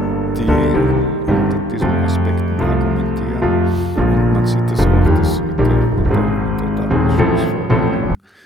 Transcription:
Already playing: G1 G2 G3 A#3 D4 A4
0.47 D2 D3 G3 A#3 D4 A4
0.74 C2 C3 D#3 G3 C4 G4
1.27 G1 G2 D#3 G3 C4 G4
1.80 F2 C3 F3 A3
1.84 F4
2.59 C2 C3 F3 A3
2.63 F4
3.42 F2 C3 F3 A3 F4
3.95 A#1 A#2 D3 F3 A#3 F4
4.78 F1 F2 D3 F3 A#3 F4
5.05 D#2 D#3 G3 A#3 G4
5.58 A#1 A#2 D#3 G3 A#3 G4
5.91 F1
5.97 F#1
6.05 G1 D#3
6.10 G#1 G#2 G#3 C4 G#4
6.90 D#1 D#2 D#3 G#3 C4 G#4
7.17 A1 A2 F3 A3 C4 A4
7.69 A1 A2 F3 A3 C4 A4
8.02 E1 E2
8.09 F1 F2

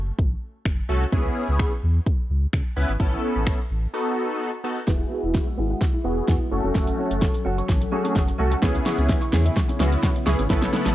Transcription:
Already playing: F#1
0.19 A1, kick
0.66 F#1, finger snap, kick
0.89 C2 A3 C#4 F#4 A4
1.12 C#2 B3 C#4 E4 G#4, kick
1.49 C#2
1.59 finger snap, kick
1.83 E2
2.06 kick
2.30 C#2
2.53 C#3, finger snap, kick
2.76 C#2 B3 C#4 E4 B4
2.89 G#1
3.00 A1 B3 C#4 E4 A4, kick
3.36 A1
3.47 finger snap, kick
3.70 A1
3.94 B3 D#4 F#4 A4
4.64 B3 D#4 F#4 A4
4.87 E1 G#3 B3 E4 F#4 G#4, kick, snare
5.00 muted clean electric guitar stroke
5.10 B3 F#4 G#4 E6
5.23 E1 B3 E4 F#4 G#4
5.34 F#5, muted clean electric guitar stroke, kick, snare
5.46 E6, muted clean electric guitar stroke
5.57 G#1 B3 E4 F#4 G#4
5.70 B3 F#4 G#4 F#5
5.81 E6, kick, snare
5.93 E4, muted clean electric guitar stroke
6.04 E1 B3 E4 F#4 G#4 F#5
6.17 muted clean electric guitar stroke
6.28 E2 B3 E4 F#4 G#4, kick, snare
6.40 muted clean electric guitar stroke
6.51 F#1 F#3 A3 C#4 F#4 A4 C#6, muted clean electric guitar stroke
6.64 F1 C#4 F#4 A4
6.74 F#1 C#4 F#4 A4, kick, snare
6.87 muted clean electric guitar stroke, closed hi-hat
6.98 C#4 F#4 A4
7.10 F#1 C#4 F#4 A4, closed hi-hat
7.22 C#6, muted clean electric guitar stroke, kick, snare
7.34 muted clean electric guitar stroke, closed hi-hat
7.45 F#1 C#4 F#4 A4 F#5
7.57 C#4 F#4 A4 C#6, closed hi-hat
7.69 A1 C#4, kick, snare
7.81 muted clean electric guitar stroke, closed hi-hat
7.92 A3 C#4 F#4 G#4 A4 C#6
8.04 C#4, muted clean electric guitar stroke, closed hi-hat
8.16 F#1 F#5, kick, snare
8.28 muted clean electric guitar stroke, closed hi-hat
8.38 C2 A3 C#4 F#4 A4
8.51 F#5, muted clean electric guitar stroke, closed hi-hat
8.62 C#2 C#3 B3 C#4 E4 G#4, kick, snare, shaker
8.75 muted clean electric guitar stroke, closed hi-hat, shaker
8.85 B3 E4 G#4 C#6, snare, open hi-hat
8.98 C#2 B3 C#4 E4 G#4, closed hi-hat, shaker
9.09 E5, kick, snare, shaker
9.21 C#6, muted clean electric guitar stroke, closed hi-hat, shaker
9.32 E2 B3 C#4 E4 G#4, snare, open hi-hat
9.45 B3 E4 G#4 E5, closed hi-hat, shaker
9.56 C#6, kick, snare, shaker
9.68 C#4, muted clean electric guitar stroke, closed hi-hat, shaker
9.79 C#2 B3 C#4 E4 F#4 G#4 E5, snare, open hi-hat, shaker
9.92 muted clean electric guitar stroke, closed hi-hat, shaker
10.03 C#3 C#4, kick, snare, shaker
10.15 muted clean electric guitar stroke, closed hi-hat, shaker
10.26 C#2 B3 C#4 E4 G#4 C#6, snare, open hi-hat, shaker
10.38 G#1 C#4, muted clean electric guitar stroke, closed hi-hat, shaker
10.49 A1 A3 B3 C#4 E4 A4 B4, kick, snare, shaker
10.62 muted clean electric guitar stroke, snare, closed hi-hat, shaker
10.73 C#4 E4 B4, snare, open hi-hat, shaker
10.85 A1 C#4 E4 B4, snare, closed hi-hat, shaker

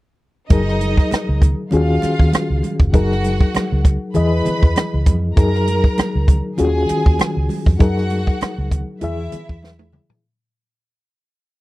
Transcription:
0.50 F#1 F#3 D#4 G#4 A#4 D#5, kick, closed hi-hat, muted conga
0.68 cross-stick
0.81 closed hi-hat, muted conga
0.97 kick, cross-stick
1.11 muted fingered electric bass stroke, cross-stick, closed hi-hat, high conga
1.29 C#2
1.42 kick, closed hi-hat, low conga
1.71 D#2 D#3 C#4 F4 F#4 G#4 F5, closed hi-hat, muted conga
2.02 muted fingered electric bass stroke, closed hi-hat, muted conga
2.19 D#2, kick
2.33 muted fingered electric bass stroke, cross-stick, closed hi-hat, high conga
2.50 C#2
2.63 closed hi-hat, high conga
2.80 F1, kick
2.93 F#1 F#3 D#4 F#4 G#4 A#4 F#5, kick, closed hi-hat, muted conga
3.12 cross-stick
3.24 closed hi-hat, muted conga
3.40 kick
3.55 muted fingered electric bass stroke, cross-stick, closed hi-hat, high conga
3.72 C#2
3.85 kick, closed hi-hat
4.14 E2 E3 E4 G#4 B4 D#5 B5, closed hi-hat, muted conga, low conga
4.45 muted fingered electric bass stroke, closed hi-hat, muted conga, low conga
4.63 E2, kick
4.76 cross-stick, closed hi-hat, high conga
4.94 C#2
5.06 F2, kick, closed hi-hat, high conga
5.36 F#2 F#3 D#4 G#4 A#4 A#5, kick, closed hi-hat
5.55 cross-stick
5.68 closed hi-hat, muted conga
5.84 kick
5.98 muted fingered electric bass stroke, cross-stick, closed hi-hat, high conga
6.15 C#2
6.28 kick, closed hi-hat, low conga
6.57 D#2 D#3 C#4 F4 F#4 G#4 G#5, closed hi-hat, muted conga
6.89 muted fingered electric bass stroke, closed hi-hat, muted conga
7.06 D#2, kick
7.19 muted fingered electric bass stroke, cross-stick, closed hi-hat, high conga
7.37 C#2
7.49 open hi-hat, high conga
7.66 F2, kick
7.79 F#2 F#3 D#4 F#4 G#4 A#4 F#5, kick, closed hi-hat
7.97 cross-stick
8.10 closed hi-hat, muted conga
8.27 kick
8.41 muted fingered electric bass stroke, cross-stick, closed hi-hat, high conga
8.58 C#2
8.71 kick, closed hi-hat, low conga
9.01 E2 E3 E4 G#4 E5, closed hi-hat, muted conga, low conga
9.32 muted fingered electric bass stroke, closed hi-hat, muted conga, low conga
9.49 E2, kick
9.63 snare, high conga
9.79 high tom
9.92 mid tom, high conga
10.10 floor tom

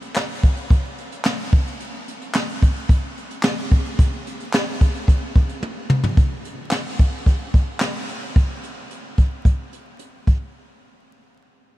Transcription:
0.02 closed hi-hat
0.16 snare, clap
0.30 closed hi-hat
0.43 kick, closed hi-hat
0.57 closed hi-hat
0.70 kick, closed hi-hat
0.98 closed hi-hat
1.12 closed hi-hat
1.25 snare, clap
1.53 kick, closed hi-hat
1.67 closed hi-hat
1.80 closed hi-hat
1.94 closed hi-hat
2.08 closed hi-hat
2.21 closed hi-hat
2.34 snare, clap
2.49 closed hi-hat
2.62 kick, closed hi-hat
2.76 closed hi-hat
2.89 kick, closed hi-hat
3.17 closed hi-hat
3.31 closed hi-hat
3.43 snare, clap
3.58 closed hi-hat
3.72 kick, closed hi-hat
3.86 closed hi-hat
3.99 kick, closed hi-hat
4.13 closed hi-hat
4.27 closed hi-hat
4.40 closed hi-hat
4.53 snare, clap
4.81 kick, closed hi-hat
4.95 closed hi-hat
5.08 kick, closed hi-hat
5.36 kick, closed hi-hat
5.49 closed hi-hat
5.63 high tom
5.90 mid tom
6.04 floor tom
6.17 kick, closed hi-hat
6.45 closed hi-hat
6.71 snare, clap, closed hi-hat
6.99 kick, closed hi-hat
7.26 kick, closed hi-hat
7.54 kick, closed hi-hat
7.80 snare, clap, closed hi-hat
8.09 closed hi-hat
8.36 kick, closed hi-hat
8.63 closed hi-hat
8.91 closed hi-hat
9.18 kick, closed hi-hat
9.45 kick, closed hi-hat
9.73 closed hi-hat
9.99 closed hi-hat
10.27 kick, closed hi-hat

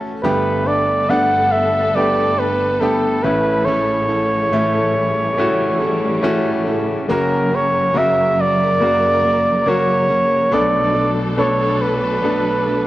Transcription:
Already playing: A1 A2 A3 C#4 F#4 A4 E5 F#5 A5
0.23 G1 G2 D3 G3 A3 B3 D4 G4 A4 B4
0.66 B3 D4 A4 D5
1.09 G3 A3 B3 D4 A4 F#5
1.52 E5
1.95 G3 A3 B3 D4 G4 A4 D5
2.38 B3 D4 A4 B4
2.80 G3 A3 B3 D4 G4 A4
3.23 A1 A2 C#3 E3 A3 C#4 E4 A4 B4
3.65 A2 E3 A3 C#4 E4 A4 C#5
4.08 A3 C#4 E4 A4
4.52 A2 E3 A3 C#4 E4 A4
4.95 G3
5.37 A3 C#4 E4 F#4 A4
5.80 A3 C#4 E4 A4
6.23 A2 E3 A3 C#4 E4 F#4 A4
6.66 A3 C#4 E4 A4
7.09 F#1 F#2 C#3 F#3 A#3 C#4 F#4 A#4
7.51 F#3 A#3 C#4 A#4
7.56 C#5
7.93 F#2 C#3 F#3 A#3 F#4 A#4
7.98 E5
8.41 D5
8.80 C#3 F#3 A#3 F#4 A#4
9.23 F#3 A#3 A#4
9.66 F#2 C#3 F#3 A#3 C#4 F#4 A#4 C#5
10.09 F#3 A#3 C#4 A#4
10.51 B1 B2 F#3 A3 B3 D4 A4 D5
10.94 A3 D4 A4
11.37 B2 F#3 A3 B3 D4 A4 C#5
11.82 B4
12.22 F#3 A3 B3 D4 A4
12.66 A3 D4 A4

